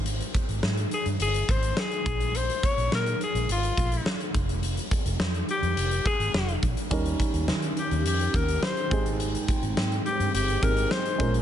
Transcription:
<<
  \new Staff \with { instrumentName = "Alto saxophone" } { \time 4/4 \key aes \major \tempo 4 = 105 r4. aes'8 aes'8 c''8 aes'4 | c''8 des''8 bes'8 aes'8 f'4. r8 | r4. g'4 aes'4 r8 | r4. g'8 g'8 bes'8 c''8. r16 |
r4. g'8 g'8 bes'8 c''8. r16 | }
  \new Staff \with { instrumentName = "Grand piano" } { \time 4/4 \key aes \major r1 | r1 | r1 | <g des' ees' bes'>2.~ <g des' ees' bes'>8 <c' ees' g' aes'>8~ |
<c' ees' g' aes'>2~ <c' ees' g' aes'>8 <c' ees' g' aes'>4 <aes des' f' bes'>8 | }
  \new Staff \with { instrumentName = "Grand piano" } { \clef bass \time 4/4 \key aes \major r1 | r1 | r1 | ees4. r2 aes,8~ |
aes,4 r2 r8 bes,8 | }
  \new Staff \with { instrumentName = "Analog synth pad" } { \time 4/4 \key aes \major << { r1 | r1 | r1 | <des' g'>2.~ <des' g'>8 <c' g''>8~ |
<c' g''>2.~ <c' g''>8 <bes des'>8 | } \\ { r1 | r1 | r1 | ees2.~ ees8 aes8~ |
aes1 | } >> }
  \new Staff \with { instrumentName = "Fingered electric bass" } { \clef bass \time 4/4 \key aes \major aes,,8 r16 aes,,16 aes,8 r16 g,16 g,,8 aes,,8 r8 bes,,8~ | bes,,8 r16 bes,,16 bes,8 r16 bes,,16 aes,,8 bes,,8 r8 f,,8~ | f,,8 r16 f,,16 f,8 r16 f,16 f,,8 r16 aes,,16 f,,8 bes,,16 r16 | ees,8 r16 ees,16 ees8 r16 ees,16 f,8 ees,8 r8 aes,,8~ |
aes,,8 r16 aes,,16 aes,8 r16 g,16 g,,8 aes,,8 r8 bes,,8 | }
  \new DrumStaff \with { instrumentName = "Drums" } \drummode { \time 4/4 hh16 hh16 <hh bd>16 hh16 sn16 hh16 hh16 hh16 hh16 hh16 <hh bd>16 hh16 sn16 hh16 <hh bd>16 hh16 | hh16 hh16 <hh bd>16 hh16 sn16 hh16 hh16 hh16 hh16 hh16 <hh bd>16 hh16 sn16 hh16 <hh bd>16 hh16 | hh16 hh16 <hh bd>16 hh16 sn16 hh16 hh16 hh16 hh16 hh16 <hh bd>16 hh16 sn16 hh16 <hh bd>16 hh16 | <hh bd>16 hh16 <hh bd>16 hh16 sn16 hh16 hh16 hh16 hh16 hh16 <hh bd>16 hh16 sn16 hh16 <hh bd>16 hh16 |
hh16 hh16 <hh bd>16 hh16 sn16 hh16 hh16 hh16 hh16 hh16 <hh bd>16 hh16 sn16 hh16 <hh bd>16 hh16 | }
>>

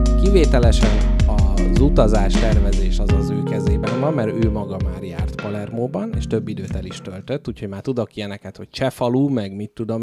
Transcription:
<<
  \new Staff \with { instrumentName = "Tine electric piano" } { \time 4/4 \key des \major \tempo 4 = 79 ees''2~ ees''8 r4. | aes'8 bes'8 c''2.~ | c''2. r4 | }
  \new Staff \with { instrumentName = "Tine electric piano" } { \time 4/4 \key des \major <bes c' ges'>2 <ges des' f'>8 r4. | <des f c'>4. r2 r8 | <des f bes>8 r2 r8 <d f b>8 r8 | }
  \new Staff \with { instrumentName = "808-style bass" } { \clef bass \time 4/4 \key des \major aes,,8. ges,,8. ees,,8. ees,,4 ees,,8. | r1 | r1 | }
  \new DrumStaff \with { instrumentName = "Drums" } \drummode { \time 4/4 hh16 hh16 hh16 bd16 <hh sn>16 hh16 <hh bd>16 <hh bd>16 hh16 <hh bd>8 hh16 <hh sn>16 <hh bd>16 hho8 | bd8. bd16 ss8. bd16 r16 bd8 bd16 ss4 | bd8. bd16 ss8. bd16 r4 ss16 bd8. | }
>>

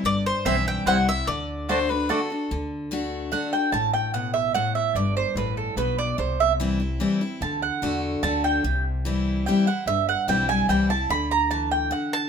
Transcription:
<<
  \new Staff \with { instrumentName = "Mandolin" } { \time 3/4 \key d \mixolydian \tempo 4 = 147 r4 <c' e' c'' g''>8 r8 <c' e' c'' g''>8 r8 | r4 <a fis' d'' a''>8 r8 <a fis' d'' a''>8 r8 | r2 fis''8 g''8 | a''8 g''8 fis''8 e''8 fis''8 e''8 |
d''8 c''8 b'8 a'8 b'8 d''8 | c''8 e''8 r2 | a''8 fis''4 r8 a''8 g''8~ | g''8 r4. g''8 fis''8 |
e''8 fis''8 g''8 gis''8 g''8 a''8 | b''8 bes''8 a''8 g''8 fis''8. r16 | }
  \new Staff \with { instrumentName = "Mandolin" } { \time 3/4 \key d \mixolydian d''8 c''8 e''8 g''8 fis''8 e''8 | d''2 r4 | r2. | r2. |
r2. | r2. | r2. | r2. |
r2. | r2 r8 a''8 | }
  \new Staff \with { instrumentName = "Fiddle" } { \time 3/4 \key d \mixolydian r2. | r4 c''8 b'8 a'4 | r2. | r2. |
r2. | r2. | r2. | r2. |
r2. | r2. | }
  \new Staff \with { instrumentName = "Steel-string acoustic guitar" } { \time 3/4 \key d \mixolydian << { r4 <e g c' e'>4 <e g c' e'>8 e'8 | r4 <d a d' fis'>8 <d' fis'>8 <d a d' fis'>8 <d' fis'>8 | r4 <d a d' fis'>4 <d a d' fis'>8 <d' fis'>8 | r2. |
r2. | r4 <e g c' e'>8 <c' e'>8 <e g c' e'>8 <c' e'>8 | r4 <d a d' fis'>4 <d a d' fis'>4 | r4 <e g c' e'>4 <e g c' e'>8 <c' e'>8 |
r4 <e g c' e'>8 <c' e'>8 <e g c' e'>8 <c' e'>8 | r2. | } \\ { g,2 r4 | d2 r4 | d2 r4 | a,4 b,4 a,4 |
g,4 a,4 b,4 | c2 r4 | d2 r4 | c2 r4 |
g,2 r4 | d4 e4 d4 | } >> }
  \new Staff \with { instrumentName = "Upright bass" } { \clef bass \time 3/4 \key d \mixolydian g,,4 b,,4 c,4 | d,2. | d,2. | a,,2. |
g,,4 a,,4 b,,4 | c,2. | d,4 e,4 d,4 | c,2. |
g,,4 b,,4 c,4 | d,2. | }
>>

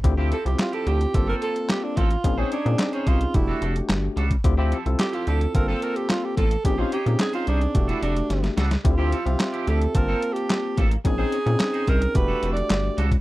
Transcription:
<<
  \new Staff \with { instrumentName = "Alto saxophone" } { \time 4/4 \key d \minor \tempo 4 = 109 r8 a'16 g'16 f'16 a'16 g'8. bes'16 a'8 g'16 d'16 f'8~ | f'16 des'16 d'8. des'16 f'8 e'8 r4. | r4 g'16 f'16 a'8 bes'16 a'16 bes'16 g'16 f'16 g'16 a'8 | g'16 f'16 g'8 aes'16 f'16 d'8. e'16 d'4 r8 |
f'4. a'8 \tuplet 3/2 { bes'4 g'8~ } g'8. r16 | aes'4. bes'8 \tuplet 3/2 { b'4 d''8~ } d''8. r16 | }
  \new Staff \with { instrumentName = "Clean electric guitar" } { \time 4/4 \key d \minor r16 <f c' e' g'>16 <f c' e' a'>16 r8 <f c' e' g'>16 <f c' e' g'>16 r8 <bes c' f' a'>16 <bes c' f' a'>16 r8. <bes c' f' a'>16 r16 | r16 <des' ees' aes' c''>16 <des' ees' aes' des''>16 r8 <des' ees' aes' c''>16 <des' ees' aes' c''>16 r8 <g d' fis' a'>16 <g d' fis' a'>16 r8. <g d' fis' a'>16 r16 | r16 <f c' e' g'>16 <f c' e' a'>16 r8 <f c' e' g'>16 <f c' e' g'>16 r8 <bes c' f' a'>16 <bes c' f' a'>16 r8. <bes c' f' a'>16 r16 | r16 <des' ees' aes' c''>16 <des' ees' aes' des''>16 r8 <des' ees' aes' c''>16 <des' ees' aes' c''>16 r8 <g d' fis' a'>16 <g d' fis' a'>16 r8. <g d' fis' a'>16 r16 |
r16 <f c' e' g'>16 <f c' e' a'>16 r8 <f c' e' g'>16 <f c' e' g'>16 r8 <bes c' f' a'>16 r4 <bes c' f' a'>16 r16 | r16 <des' ees' aes' c''>16 <des' ees' aes' des''>16 r8 <des' ees' aes' c''>16 <des' ees' aes' c''>16 r8 <g d' fis' a'>16 <g d' fis' a'>16 r8. <g d' fis' a'>16 r16 | }
  \new Staff \with { instrumentName = "Tine electric piano" } { \time 4/4 \key d \minor <c' e' f' g'>16 <c' e' f' g'>16 r16 <c' e' f' g'>4~ <c' e' f' g'>16 <bes c' f' a'>4. r8 | <c' des' ees' aes'>16 <c' des' ees' aes'>16 r16 <c' des' ees' aes'>4~ <c' des' ees' aes'>16 <a d' fis' g'>4. r8 | <c' e' f' g'>16 <c' e' f' g'>16 r16 <c' e' f' a'>4~ <c' e' f' a'>16 <bes c' f' a'>4. r8 | <c' des' ees' aes'>16 <c' des' ees' g'>16 r16 <c' des' ees' aes'>4~ <c' des' ees' aes'>16 <a d' fis' g'>4. r8 |
<c' e' f' g'>16 <c' e' f' g'>16 r16 <c' f' g' e''>4~ <c' f' g' e''>16 <bes c' f' a''>4. r8 | <c' des' ees' aes'>16 <c' des' ees' aes'>16 r16 <c' des' ees' aes'>4~ <c' des' ees' aes'>16 <a d' fis' g'>4. r8 | }
  \new Staff \with { instrumentName = "Analog synth bass" } { \clef bass \time 4/4 \key d \minor d,8. c,16 r8 d,8 g,,8 r4 a,,8 | bes,,8 r16 bes,16 r8 c,8 e,,8 f,,8 g,,8 cis,8 | d,8. c,16 r8 d,8 g,,8 r4 a,,8 | bes,,8 r16 bes,16 r8 c,8 e,,8 f,,8 g,,8 cis,8 |
d,8. c,16 r8 d,8 g,,8 r4 a,,8 | bes,,8 r16 bes,16 r8 c,8 e,,8 f,,8 g,,8 cis,8 | }
  \new DrumStaff \with { instrumentName = "Drums" } \drummode { \time 4/4 <hh bd>8 hh16 hh16 <hc hh sn>16 hh16 hh16 hh16 <hh bd>8 hh16 hh16 <hc hh sn>8 <hh bd>16 hh16 | <hh bd>8 hh16 hh16 <hc hh sn>16 hh16 <hh bd>16 hh16 <hh bd>8 hh16 hh16 <hc hh sn>8 hh16 <hh bd>16 | <hh bd>8 hh16 hh16 <hc hh sn>16 hh16 hh16 hh16 <hh bd>8 hh16 hh16 <hc hh sn>8 <hh bd>16 hh16 | <hh bd>8 hh16 hh16 <hc hh sn>16 hh16 hh16 hh16 <hh bd>16 hh16 hh16 hh16 <hh sn>16 <hh sn>16 <hh sn>16 <hh sn>16 |
<hh bd>8 hh16 hh16 <hc hh sn>16 hh16 hh16 hh16 <hh bd>8 hh16 hh16 <hc hh sn>8 <hh bd>16 hh16 | <hh bd>8 hh16 hh16 <hc hh sn>16 hh16 <hh bd>16 hh16 <hh bd>8 hh16 hh16 <hc hh sn>8 hh16 <hh bd>16 | }
>>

